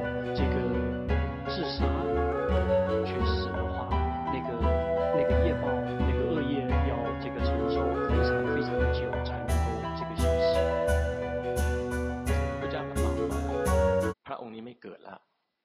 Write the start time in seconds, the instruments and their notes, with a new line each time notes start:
Already playing: nylon-string guitar B2, quena B4, pan flute D5
0.03 charango B4 D5 F#5
0.20 quena F#4, pan flute B4, charango D5 F#5
0.37 nylon-string guitar F#3 B3 D4, quena F#4, charango B4 D5 F#5, bombo low
0.41 pan flute B4
0.73 charango B4 D5 F#5, bombo low
0.92 charango D5 F#5
1.07 nylon-string guitar C#3, charango G#4 B4 C#5 F5 G#5, bombo low
1.45 charango G#4 C#5 F5 G#5
1.63 charango G#4 C#5 G#5
1.77 nylon-string guitar B3 C#4 F4, quena F4, charango G#4 C#5 F5, bombo low
1.82 pan flute G#4, charango G#5
1.96 quena F4, pan flute A4
2.12 charango G#4 F5, bombo low
2.17 charango C#5 G#5
2.32 quena G#4, charango G#4 C#5 G#5, pan flute B4
2.48 nylon-string guitar F#2, charango A#4 C#5 F#5, quena A#4, bombo low
2.52 pan flute C#5
2.57 quena F#4, pan flute A#4
2.66 quena A4, pan flute C#5
2.85 quena E4, pan flute A4, charango A#4 C#5 F#5
3.03 quena F#4, pan flute A#4, charango C#5 F#5
3.19 nylon-string guitar A#3 C#4 F#4, charango A#4 C#5 F#5, bombo low
3.54 charango A#4 C#5 F#5, bombo rim, bombo low
3.74 charango C#5 F#5
3.90 nylon-string guitar E2, charango E4 G4 E5 G5 B5, bombo low
4.25 charango E4 E5 G5 B5
4.44 charango E4 E5 B5
4.60 nylon-string guitar B3 E4 G4, charango E4 E5 G5 B5, quena B4, pan flute E5, bombo low
4.96 charango E4 E5 G5 B5, quena B4, pan flute D5
5.13 charango E4 E5 B5
5.29 nylon-string guitar B2, charango B4 D5 F#5, bombo low
5.66 charango B4 D5 F#5
5.83 pan flute B4, charango D5 F#5
5.88 quena F#4
5.99 nylon-string guitar B3 D4 F#4, charango B4 D5 F#5, bombo low
6.03 quena F#4, pan flute B4
6.36 charango B4 D5 F#5
6.53 charango D5 F#5
6.69 nylon-string guitar C#3, charango G#4 B4 C#5 F5 G#5, bombo low
7.04 charango G#4 C#5 F5 G#5
7.22 charango G#4 C#5 G#5
7.39 nylon-string guitar B3 C#4 F4, quena F4, pan flute G#4, charango G#4 C#5 F5 G#5, bombo low
7.57 quena F#4, pan flute A4
7.62 quena F4
7.74 charango G#4 C#5 F5 G#5, bombo low
7.91 charango G#4 C#5 G#5, quena G#4, pan flute B4
8.08 nylon-string guitar B2, charango B4 D5 F#5, pan flute B4, bombo low
8.12 quena F#4
8.44 quena E4, pan flute A4, charango B4 D5 F#5
8.62 quena F#4, pan flute B4, charango D5 F#5
8.78 nylon-string guitar B3 D4 F#4, charango B4 D5 F#5, bombo low
9.13 charango B4 D5 F#5, bombo rim, bombo low
9.31 charango D5 F#5
9.48 nylon-string guitar E3, charango E4 G4 E5 G5 B5, bombo low, shaker
9.83 charango E4 E5 G5 B5
10.00 charango E4 E5 B5
10.18 nylon-string guitar B3 E4 G4, charango E4 E5 G5 B5, quena B4, bombo low, shaker
10.22 pan flute E5
10.53 charango E4 E5 G5 B5, quena B4, pan flute D5, bombo low, shaker
10.70 charango E4 E5 B5
10.87 nylon-string guitar B2, charango B4 D5 F#5, bombo low, shaker
11.21 charango B4 D5 F#5
11.40 quena F#4, pan flute B4, charango D5 F#5
11.56 nylon-string guitar B3 D4 F#4, charango B4 D5 F#5, pan flute B4, bombo low, shaker
11.60 quena F#4
11.91 charango B4 D5 F#5, bombo low, shaker
12.09 charango D5 F#5
12.26 nylon-string guitar C#3, charango G#4 B4 C#5 F5 G#5, bombo low, shaker
12.61 charango G#4 C#5 F5 G#5
12.78 charango G#4 C#5 G#5
12.95 nylon-string guitar B3 C#4 F4, charango G#4 C#5 F5 G#5, pan flute G#4, bombo low, shaker
12.99 quena F4
13.16 quena F4, pan flute A4
13.31 charango G#4 C#5 F5 G#5, bombo low, shaker
13.48 charango G#4 C#5 G#5, quena G#4, pan flute B4
13.65 nylon-string guitar F#2, charango A#4 C#5 F#5, pan flute C#5, bombo low, shaker
13.70 quena A#4
14.01 quena E4, pan flute A4, charango A#4 C#5 F#5, shaker